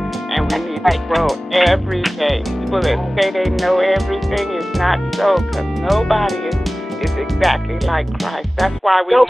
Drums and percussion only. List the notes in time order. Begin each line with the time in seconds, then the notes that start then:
0.13 snare, closed hi-hat
0.37 kick
0.50 snare, closed hi-hat
0.88 kick, closed hi-hat
1.16 closed hi-hat
1.29 closed hi-hat
1.53 snare
1.66 kick, closed hi-hat
2.06 snare, closed hi-hat
2.30 kick
2.46 closed hi-hat
2.82 kick, closed hi-hat
3.22 snare, closed hi-hat
3.45 kick
3.59 snare, closed hi-hat
3.96 kick, closed hi-hat
4.23 kick, closed hi-hat
4.37 closed hi-hat
4.61 snare
4.74 kick, closed hi-hat
5.13 snare, closed hi-hat
5.37 kick
5.53 closed hi-hat
5.90 kick, closed hi-hat
6.29 closed hi-hat
6.52 kick, closed hi-hat
6.66 snare, closed hi-hat
6.90 snare
7.03 kick, closed hi-hat
7.30 kick, closed hi-hat
7.44 closed hi-hat
7.81 kick, closed hi-hat
8.20 snare, closed hi-hat
8.44 kick
8.60 closed hi-hat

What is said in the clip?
and we need to grow every day. People that say they know everything is not so because nobody is is exactly like Christ. That's why we Nope.